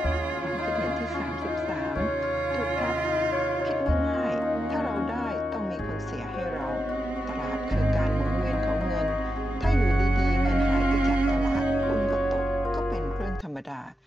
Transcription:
Already playing: C#3 A#3 D#4 F4 F#4 G#4
0.04 D#2 C#4 C#5
0.31 F4
0.40 C#5
0.58 D#4 F5
0.86 C#4
1.14 C#4
1.41 D#4
1.68 D#4
1.94 D#2 C3 C#4 F4 C#5
2.23 F4
2.50 C#4
2.77 C4 D#5
3.05 D#4
3.32 F4 C#5
3.59 D#4 C#5
3.86 D#2 D#3 A#3 C#4 F#4 D#5
4.14 F4
4.42 D#4
4.69 C#4
4.96 C#4
5.24 D#4
5.52 D#4
5.78 G#1 C3 G#3 C4 F#4 G#4
6.06 F#4
6.34 F#4 C5
6.61 D#4 C5
6.89 F#4 D#5
7.16 F#4
7.43 G#4
7.71 G#1 D#4 G#4 D#5
7.98 F4
8.26 F#4
8.53 D#4
8.81 D#4 D#5
9.08 F#4
9.36 G#4
9.62 F#1 F#3 A#3 C#4 F#4 G#4 F#5
9.91 F#4
10.18 F#4
10.45 D#4 F5
10.73 F4
11.01 F4
11.28 F#4 D#5
11.55 F#1 D#4 G#4 C#5
11.83 F4
12.10 F#4
12.38 F4
12.65 F4 A#4
12.93 F#4
13.21 G#4

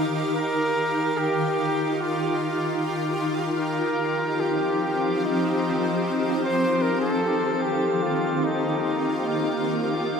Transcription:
Already playing: D#3 D#4 G4 A#4 F5 D6
0.36 A#4
0.99 F4
1.18 G4
2.01 F4
3.60 F3 A#4
3.94 C4
4.40 G4
4.63 C5
5.24 D#4
6.44 C5
6.82 D#3 A#4 D6
7.01 A4
7.44 A#3
7.62 F4 G4
8.03 F4
8.44 D#4

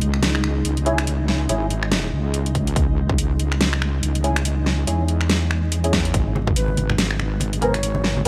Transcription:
Already playing: C#2 G#3 D#4
0.01 closed hi-hat
0.14 finger snap
0.23 snare, closed hi-hat
0.35 finger snap
0.44 finger snap
0.65 C#2, closed hi-hat
0.77 closed hi-hat
0.86 C#4 E4 G#4, closed hi-hat
0.98 finger snap, closed hi-hat
1.07 closed hi-hat
1.28 snare
1.49 G#1 C#4 E4 G#4, closed hi-hat
1.70 closed hi-hat
1.83 finger snap
1.92 snare, closed hi-hat
2.13 C#2
2.34 closed hi-hat
2.46 closed hi-hat
2.55 kick, closed hi-hat
2.67 closed hi-hat
2.76 C#2, kick, closed hi-hat
3.10 kick
3.18 C#2, closed hi-hat
3.40 closed hi-hat
3.52 finger snap
3.61 snare, closed hi-hat
3.73 finger snap
3.82 finger snap
4.03 C#2, closed hi-hat
4.15 closed hi-hat
4.24 C#4 E4 G#4, closed hi-hat
4.36 finger snap, closed hi-hat
4.45 closed hi-hat
4.66 snare
4.87 E2 C#4 E4 G#4, closed hi-hat
5.08 closed hi-hat
5.21 finger snap
5.30 snare, closed hi-hat
5.51 finger snap
5.72 closed hi-hat
5.84 C#4 E4 G#4, closed hi-hat
5.93 kick, snare, closed hi-hat
6.05 closed hi-hat
6.14 G#1 G#3 D#4, kick, closed hi-hat, muted conga
6.36 muted conga
6.47 kick, high conga
6.56 G#1 B4, closed hi-hat
6.68 muted conga, high conga
6.77 closed hi-hat, high conga
6.89 finger snap, muted conga, low conga
6.98 snare, closed hi-hat
7.11 finger snap
7.20 finger snap, muted conga
7.40 G#1, closed hi-hat, muted conga
7.53 closed hi-hat
7.62 B3 G#4 A#4 C#5, closed hi-hat, high conga
7.74 finger snap, closed hi-hat, muted conga
7.83 closed hi-hat
7.95 muted conga
8.04 snare
8.16 high conga

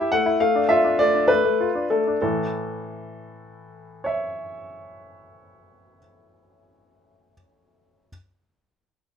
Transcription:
Already playing: E5
0.00 E4
0.12 A3 F#5
0.26 E4
0.40 A3 F5
0.56 D4
0.69 F4 E5
0.84 D4
0.99 A3 D5
1.15 D4
1.28 A3 B4
1.45 A3
1.60 F4
1.75 D4
1.90 A3 A4
2.07 D4
2.21 A2 E3 A4
4.04 C#5 E5

